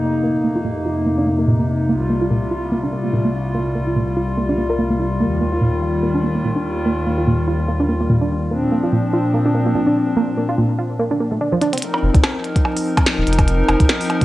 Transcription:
Already playing: F2 C3 A#3 D#4
0.24 A#3
0.44 A#3
0.56 F4
0.65 A#2
0.86 F4
1.06 A#3
1.18 D4
1.27 A#3
1.39 A#3
1.48 A#2
1.59 A#3
1.89 C2 G3 A#3 F4
2.10 A#3
2.21 F4
2.31 A#2
2.51 F4
2.72 A#3
2.84 D4
2.93 A#3
3.04 A#3
3.13 A#2
3.25 A#3
3.55 A#3
3.75 A#3
3.87 F4
3.96 A#2
4.17 F4
4.37 A#3
4.49 D4
4.58 A#3
4.70 A#4
4.79 A#3
4.90 A#3
4.99 F4
5.20 D#2 D#3 A#3
5.41 A#3
5.52 F4
5.62 A#2
5.82 F4
6.03 A#3
6.15 D4
6.24 A#3
6.35 A#3
6.44 A#2
6.56 D4
6.86 A#3
7.06 A#3
7.18 F4
7.27 A#2
7.48 F4
7.68 A#3
7.80 D4
7.89 A#3
8.01 A#3
8.10 A#2
8.21 D4
8.51 A#2 F3 A#3 C4 D4
8.72 A#3
8.83 F4
8.93 A#2
9.13 F4
9.34 A#3
9.45 D4
9.55 A#3
9.66 A#3
9.75 A#2
9.87 D4
10.17 A#3
10.37 A#3
10.49 F4
10.58 A#2
10.79 F4
10.99 A#3
11.11 D4
11.20 A#3
11.32 A3
11.41 D4
11.52 F3
11.62 D4, closed hi-hat
11.73 C4, closed hi-hat
11.78 closed hi-hat
11.82 F3 C4 D#4 A#4, closed hi-hat
11.94 percussion blips
12.03 F1
12.14 C2, kick, closed hi-hat
12.24 snare, closed hi-hat, percussion blips
12.44 closed hi-hat
12.56 kick, closed hi-hat
12.65 percussion blips
12.77 open hi-hat
12.97 kick, closed hi-hat, percussion blips
13.06 snare, closed hi-hat
13.18 D#1
13.27 F1, closed hi-hat
13.33 closed hi-hat
13.39 kick, closed hi-hat, percussion blips
13.48 closed hi-hat
13.68 F1, closed hi-hat, percussion blips
13.80 C2, kick, closed hi-hat
13.89 snare, closed hi-hat
14.01 open hi-hat
14.10 closed hi-hat, percussion blips

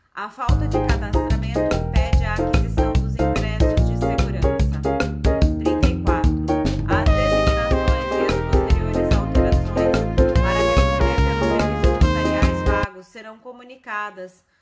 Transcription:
0.49 G#1 G#2, kick, closed hi-hat
0.71 D#4 G#4 C5 G5, closed hi-hat
0.89 A#1, kick, cross-stick, closed hi-hat
1.13 D#4 G#4 C5 A#5, kick, closed hi-hat
1.30 C2, kick, closed hi-hat
1.42 cross-stick
1.54 D#4 G#4 C5 D#5, closed hi-hat
1.71 E1 A#4 G5, cross-stick, closed hi-hat
1.96 C5 G#5, kick, closed hi-hat
2.05 cross-stick
2.13 F1, kick, closed hi-hat
2.36 D#4 A4 C5 F5, closed hi-hat
2.53 A1, kick, cross-stick, closed hi-hat
2.77 D#4 A4 C5 G5, kick, closed hi-hat
2.95 C2, kick, closed hi-hat
3.19 C#2 D#4 A4 C5 F5, closed hi-hat
3.36 A1, cross-stick, closed hi-hat
3.60 D#4 A4 C5 D#5, kick, closed hi-hat
3.69 cross-stick
3.77 A#1 A#2, kick, closed hi-hat
4.01 C#4 G#4 A#4 F5, closed hi-hat
4.18 C2, kick, cross-stick, closed hi-hat
4.42 C#4 G#4 A#4 C#5, kick, closed hi-hat
4.60 C#2, kick, closed hi-hat
4.72 cross-stick
4.83 C#4 G#4 A#4 F5, closed hi-hat
5.00 D2, cross-stick, closed hi-hat
5.24 C#4 G#4 A#4 D#5, kick, closed hi-hat
5.42 D#2 D#3, kick, closed hi-hat
5.65 D#4 G#4 C5 G#5, closed hi-hat
5.83 F2, kick, cross-stick, closed hi-hat
6.07 D#4 G#4 C5 G#5, kick, closed hi-hat
6.24 D#2 D#3, kick, closed hi-hat
6.48 D#4 A#4 C#5 G5, closed hi-hat
6.64 G1, snare
6.79 mid tom
6.90 D#4 A#4 C#5 G5, floor tom
7.04 G#1 G#2 G#3 C4 D#4 G4 D#5, kick, crash
7.30 C4 G4 G#4 D#5, closed hi-hat
7.47 A#1, kick, cross-stick, closed hi-hat
7.71 C4 G4 G#4 C5 D#5, kick, closed hi-hat
7.88 C2, kick, closed hi-hat
8.00 cross-stick
8.11 C4 G4 G#4 D#5, closed hi-hat
8.19 C4 G4 G#4 A#4
8.29 E1 A#4, cross-stick, closed hi-hat
8.52 C4 G4 G#4 A4 A#4, kick, closed hi-hat
8.68 F1 A3 F4, kick, closed hi-hat
8.93 C4 F4 A4 D#5, closed hi-hat
9.11 A1, kick, cross-stick, closed hi-hat
9.35 G1 C4 F4 A4 D#5, kick, closed hi-hat
9.52 F1, kick, closed hi-hat
9.65 cross-stick
9.76 C4 F4 A4 D#5, closed hi-hat
9.85 C4 F4 A4 C5
9.93 A1, cross-stick, closed hi-hat
10.18 C4 F4 A4 C5, kick, closed hi-hat
10.28 cross-stick
10.35 A#1 A#2 G#3 A#3 C#4 C#5, kick, closed hi-hat
10.59 A#3 F4 G#4 C#5, closed hi-hat
10.76 C2, kick, cross-stick, closed hi-hat
11.00 A#3 F4 G#4 A#4 C#5, kick, closed hi-hat
11.18 C#2, kick, closed hi-hat
11.31 cross-stick
11.41 A#3 F4 G#4 C#5, closed hi-hat
11.50 A#3 F4 G#4 D#5
11.59 D2 G#4, cross-stick, closed hi-hat
11.82 A#3 F4 G#4 C5, kick, closed hi-hat
11.93 cross-stick
12.00 D#2 D#3 C4 D#4 C5, kick, closed hi-hat
12.24 C4 D#4 G#4 D#5, closed hi-hat
12.42 F2 C5, kick, cross-stick, closed hi-hat
12.66 C4 D#4 G#4 D#5, kick, closed hi-hat

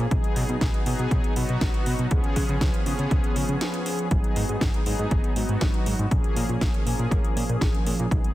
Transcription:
0.10 B1 F#3 B3 D#4 G#4, kick, closed hi-hat
0.24 closed hi-hat
0.36 B2, open hi-hat
0.49 B2, closed hi-hat
0.61 B1, kick, snare, closed hi-hat
0.74 closed hi-hat
0.86 B2 F#3 B3 D#4 G#4, open hi-hat
0.99 B2, closed hi-hat
1.11 B1, kick, closed hi-hat
1.24 closed hi-hat
1.35 B2 F#3 B3 D#4 F#4, open hi-hat
1.49 B2, closed hi-hat
1.61 B1, kick, snare, closed hi-hat
1.74 closed hi-hat
1.86 B2, open hi-hat
1.99 B2, closed hi-hat
2.10 C#2 F3 B3 C#4 G#4, kick, closed hi-hat
2.24 closed hi-hat
2.36 C#3, kick, open hi-hat
2.49 C#3, closed hi-hat
2.61 C#2, kick, snare, closed hi-hat
2.74 closed hi-hat
2.85 C#3 F3 B3 C#4 G#4, open hi-hat
2.99 C#3, closed hi-hat
3.11 C#2, kick, closed hi-hat
3.24 closed hi-hat
3.36 C#3, open hi-hat
3.49 C#3, closed hi-hat
3.61 snare, closed hi-hat
3.74 closed hi-hat
3.86 open hi-hat
3.99 closed hi-hat
4.10 G#1 F#3 B3 D#4 G#4, kick, closed hi-hat
4.24 closed hi-hat
4.36 G#2, open hi-hat
4.49 G#2, closed hi-hat
4.61 G#1, kick, snare, closed hi-hat
4.74 closed hi-hat
4.86 G#2 F#3 B3 D#4 G#4, open hi-hat
4.99 G#2, closed hi-hat
5.11 G#1, kick, closed hi-hat
5.24 closed hi-hat
5.35 G#2 F#3 B3 D#4 F#4, open hi-hat
5.49 G#2, closed hi-hat
5.61 G#1, kick, snare, closed hi-hat
5.74 closed hi-hat
5.86 G#2, open hi-hat
5.99 G#2, closed hi-hat
6.10 A#1 F3 A#3 C#4 G#4, kick, closed hi-hat
6.24 closed hi-hat
6.36 A#2, open hi-hat
6.49 A#2, closed hi-hat
6.61 A#1, kick, snare, closed hi-hat
6.74 closed hi-hat
6.85 A#2 F3 A#3 C#4 G#4, open hi-hat
6.99 A#2, closed hi-hat
7.11 A#1, kick, closed hi-hat
7.25 closed hi-hat
7.36 A#2, open hi-hat
7.49 A#2, closed hi-hat
7.61 A#1, kick, snare, closed hi-hat
7.74 closed hi-hat
7.87 A#2, open hi-hat
7.99 A#2, closed hi-hat
8.10 B1 F#3 B3 D#4 G#4, kick, closed hi-hat
8.24 closed hi-hat

